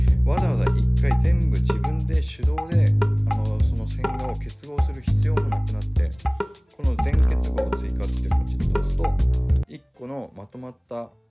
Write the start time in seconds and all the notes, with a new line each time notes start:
Already playing: B1
0.08 kick, closed hi-hat, shaker
0.37 B1, low woodblock, shaker
0.53 shaker
0.58 shaker
0.62 cross-stick, closed hi-hat, shaker
0.67 shaker
0.72 shaker
0.77 shaker
0.82 shaker
0.97 shaker
1.11 closed hi-hat, low woodblock, shaker
1.25 kick, closed hi-hat, shaker
1.41 shaker
1.55 shaker
1.70 cross-stick, closed hi-hat, shaker
1.84 closed hi-hat, low woodblock, shaker
2.00 shaker
2.13 kick, shaker
2.28 closed hi-hat, shaker
2.43 kick, closed hi-hat, shaker
2.58 low woodblock, shaker
2.72 G#1
2.87 closed hi-hat, shaker
3.02 cross-stick, closed hi-hat, shaker
3.17 shaker
3.31 low woodblock, shaker
3.46 closed hi-hat, shaker
3.60 kick, closed hi-hat, shaker
3.76 shaker
3.90 shaker
4.04 cross-stick, closed hi-hat, low woodblock, shaker
4.09 low woodblock
4.14 low woodblock
4.19 closed hi-hat, low woodblock, shaker
4.24 low woodblock
4.29 low woodblock
4.35 shaker
4.49 shaker
4.64 closed hi-hat, shaker
4.78 kick, closed hi-hat, low woodblock, shaker
4.94 shaker
5.08 G#1, shaker
5.23 closed hi-hat, shaker
5.37 cross-stick, closed hi-hat, shaker
5.52 low woodblock, shaker
5.67 shaker
5.82 closed hi-hat, shaker
5.96 kick, closed hi-hat, shaker
6.12 shaker
6.19 shaker
6.25 kick, low woodblock
6.40 cross-stick, closed hi-hat, shaker
6.55 closed hi-hat, shaker
6.70 shaker
6.84 kick, shaker
6.99 C#2, closed hi-hat, low woodblock, shaker
7.04 closed hi-hat
7.09 closed hi-hat
7.13 B1, kick, closed hi-hat
7.19 closed hi-hat, shaker
7.23 closed hi-hat
7.29 shaker
7.44 shaker
7.58 closed hi-hat, low woodblock, shaker
7.72 cross-stick, closed hi-hat, shaker
7.88 shaker
8.03 shaker
8.08 shaker
8.12 shaker
8.17 closed hi-hat, shaker
8.23 shaker
8.27 kick, closed hi-hat, low woodblock, shaker
8.32 shaker
8.47 shaker
8.60 F#1, shaker
8.75 cross-stick, closed hi-hat, shaker
8.90 closed hi-hat, shaker
8.98 shaker
9.04 low woodblock
9.19 B1, shaker
9.34 closed hi-hat, shaker
9.49 kick, shaker
9.56 closed hi-hat